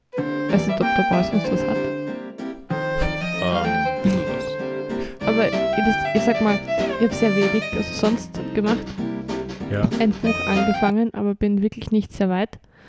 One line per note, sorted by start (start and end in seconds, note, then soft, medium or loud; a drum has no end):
0.13 0.20 B4 medium
0.17 0.38 C3 soft
0.17 0.50 D3 medium
0.17 0.38 G3 soft
0.17 0.38 A#3 medium
0.17 0.38 E4 medium
0.17 0.38 G4 soft
0.17 0.51 C5 medium
0.48 0.60 C3 medium
0.48 0.69 E3 medium
0.48 0.60 G3 medium
0.48 0.60 A#3 medium
0.48 0.61 E4 medium
0.48 0.61 G4 medium
0.48 0.69 D5 medium
0.69 0.74 G3 medium
0.69 0.75 E5 medium
0.81 1.01 C3 medium
0.81 1.01 G3 soft
0.81 1.08 A#3 medium
0.81 1.02 A#3 medium
0.81 1.02 E4 medium
0.81 1.02 G4 medium
0.81 1.12 G5 loud
1.10 1.23 C3 medium
1.10 1.12 F3 soft
1.10 1.32 G3 medium
1.10 1.24 G3 medium
1.10 1.24 A#3 medium
1.10 1.24 E4 medium
1.10 1.24 G4 medium
1.10 1.14 D#5 medium
1.10 1.32 E5 medium
1.32 1.44 E3 medium
1.32 1.46 D5 medium
1.43 1.64 C3 soft
1.43 2.07 D3 medium
1.43 1.64 G3 soft
1.43 1.64 A#3 medium
1.43 1.64 E4 medium
1.43 1.64 G4 medium
1.43 2.07 C5 medium
1.74 1.86 C3 medium
1.74 1.86 G3 medium
1.74 1.86 A#3 medium
1.74 1.87 E4 medium
1.74 1.87 G4 medium
2.06 2.27 C3 medium
2.06 2.27 G3 medium
2.06 2.27 A#3 medium
2.06 2.27 E4 medium
2.06 2.28 G4 medium
2.38 2.49 C3 medium
2.38 2.49 G3 medium
2.38 2.50 A#3 medium
2.38 2.50 E4 medium
2.38 2.50 G4 medium
2.70 2.99 D#3 medium
2.70 2.90 F3 soft
2.70 2.90 C4 medium
2.70 2.91 D#4 medium
2.70 2.91 A4 medium
2.70 3.03 C5 medium
3.01 3.21 D#3 medium
3.01 3.12 F3 medium
3.01 3.12 C4 medium
3.01 3.13 D#4 medium
3.01 3.13 A4 medium
3.01 3.22 D5 medium
3.21 3.52 F3 medium
3.21 3.52 D#5 medium
3.32 3.53 F3 soft
3.32 3.53 C4 medium
3.32 3.53 D#4 medium
3.32 3.53 A4 medium
3.52 3.64 G3 medium
3.52 3.67 F5 medium
3.63 3.75 F3 medium
3.63 3.84 A3 medium
3.63 3.75 C4 medium
3.63 3.75 D#4 medium
3.63 3.75 A4 medium
3.63 3.87 G5 loud
3.84 4.90 D3 medium
3.84 4.91 C5 medium
3.96 4.16 C3 soft
3.96 4.16 G3 medium
3.96 4.16 A#3 medium
3.96 4.17 E4 medium
3.96 4.17 G4 medium
4.26 4.38 C3 medium
4.26 4.38 G3 medium
4.26 4.38 A#3 medium
4.26 4.38 E4 medium
4.26 4.38 G4 medium
4.58 4.79 C3 medium
4.58 4.79 G3 medium
4.58 4.79 A#3 medium
4.58 4.79 E4 medium
4.58 4.80 G4 medium
4.89 5.01 C3 medium
4.89 5.01 G3 medium
4.89 5.01 A#3 medium
4.89 5.01 E4 medium
4.89 5.01 G4 medium
5.21 5.71 C2 loud
5.21 5.41 C3 medium
5.21 5.41 G3 medium
5.21 5.42 A#3 medium
5.21 5.42 E4 medium
5.21 5.42 G4 medium
5.21 5.54 D5 medium
5.21 brush sweep soft
5.21 kick soft
5.52 5.64 C3 medium
5.52 5.64 G3 medium
5.52 5.64 A#3 medium
5.52 5.64 E4 medium
5.52 5.64 G4 medium
5.52 5.74 E5 medium
5.52 snare medium
5.52 hi-hat pedal soft
5.72 6.07 G5 loud
5.83 6.34 G1 medium
5.83 6.04 C3 soft
5.83 6.05 G3 medium
5.83 6.05 A#3 medium
5.83 6.05 E4 medium
5.83 6.05 G4 medium
5.83 brush sweep soft
5.83 kick soft
6.05 6.36 E5 medium
6.15 6.27 C3 medium
6.15 6.27 G3 medium
6.15 6.27 A#3 medium
6.15 6.27 E4 medium
6.15 6.27 G4 medium
6.15 snare medium
6.15 hi-hat pedal medium
6.34 6.47 D5 medium
6.34 snare soft
6.47 6.97 C2 medium
6.47 6.67 C3 medium
6.47 6.68 G3 soft
6.47 6.68 A#3 medium
6.47 6.68 E4 medium
6.47 6.68 G4 medium
6.47 6.56 D5 loud
6.47 brush sweep soft
6.47 kick soft
6.68 6.82 E5 medium
6.78 6.89 C3 medium
6.78 6.90 G3 medium
6.78 6.90 A#3 medium
6.78 6.90 E4 medium
6.78 6.90 G4 medium
6.78 7.11 C5 medium
6.78 snare medium
6.78 hi-hat pedal medium
7.09 7.60 G1 medium
7.09 7.30 C3 medium
7.09 7.30 G3 soft
7.09 7.30 A#3 medium
7.09 7.30 E4 medium
7.09 7.31 G4 medium
7.09 7.63 D5 loud
7.09 brush sweep soft
7.09 kick soft
7.41 7.53 C3 medium
7.41 7.53 G3 medium
7.41 7.53 A#3 medium
7.41 7.53 E4 medium
7.41 7.53 G4 medium
7.41 snare medium
7.41 hi-hat pedal medium
7.62 7.93 D#5 medium
7.72 8.22 F2 medium
7.72 7.92 F3 medium
7.72 7.93 C4 soft
7.72 7.93 D#4 medium
7.72 7.93 A4 medium
7.72 brush sweep soft
7.72 kick soft
8.03 8.15 F3 medium
8.03 8.15 C4 medium
8.03 8.15 D#4 medium
8.03 8.15 A4 medium
8.03 snare medium
8.03 hi-hat pedal medium
8.35 8.85 C2 medium
8.35 8.55 F3 medium
8.35 8.56 C4 medium
8.35 8.56 D#4 medium
8.35 8.56 A4 medium
8.35 brush sweep soft
8.35 kick soft
8.66 8.78 F3 medium
8.66 8.78 C4 medium
8.66 8.78 D#4 medium
8.66 8.78 A4 medium
8.66 snare medium
8.66 hi-hat pedal medium
8.86 snare soft
8.97 9.48 C2 medium
8.97 9.18 C3 soft
8.97 9.18 G3 medium
8.97 9.18 A#3 medium
8.97 9.19 E4 medium
8.97 9.19 G4 medium
8.97 brush sweep medium
8.97 kick soft
9.28 9.40 C3 medium
9.28 9.40 G3 medium
9.28 9.40 A#3 medium
9.28 9.40 E4 medium
9.28 9.40 G4 medium
9.28 snare medium
9.28 hi-hat pedal medium
9.48 snare soft
9.60 10.10 G1 medium
9.60 9.80 C3 medium
9.60 9.81 G3 medium
9.60 9.81 A#3 medium
9.60 9.81 E4 medium
9.60 9.81 G4 medium
9.60 brush sweep medium
9.60 kick soft
9.91 10.02 C3 medium
9.91 10.02 G3 medium
9.91 10.03 A#3 medium
9.91 10.03 E4 medium
9.91 10.03 G4 medium
9.91 snare medium
9.91 hi-hat pedal soft
10.11 kick medium
10.11 snare soft
10.22 10.73 F2 medium
10.22 10.43 F3 medium
10.22 10.43 C4 soft
10.22 10.43 D#4 medium
10.22 10.43 A4 medium
10.22 10.58 D#5 loud
10.22 brush sweep medium
10.22 kick soft
10.53 10.65 F3 medium
10.53 10.65 C4 medium
10.53 10.65 D#4 medium
10.53 10.65 A4 medium
10.53 10.76 F5 medium
10.53 snare medium
10.53 hi-hat pedal medium
10.73 10.90 G5 medium
10.73 snare soft
10.85 10.90 C2 medium
10.85 10.90 F3 medium
10.85 10.90 C4 medium
10.85 10.90 D#4 medium
10.85 10.90 A4 medium
10.85 brush sweep soft
10.85 kick soft